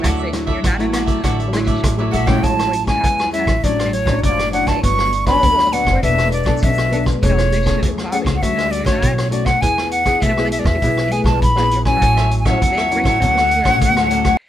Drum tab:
HH |x-x-xxxxxxxxx-x-|xxxxx-xxxxxxxxxx|x-xxx-x-x-x-x-x-|xxxxx-xxxxxxxxxx|
SD |r-r-r-r-r-r-r--r|-r-r-r-r-r-r-r-r|-r-r-r-r-r-r-r-r|-r-r-r-r-r-r-r-r|
BD |o--oo--oo--oo--o|o--oo--oo--oo--o|o--oo--oo--oo--o|o--oo--oo--oo--o|

HH |x-xxx-x-x-x-x-x-|xxxxx-xxxxxxxxxx|
SD |-r-r-r-r-r-r-r-r|-r-r-r-r-r-r-r-r|
BD |o--oo--oo--oo--o|o--oo--oo--oo--o|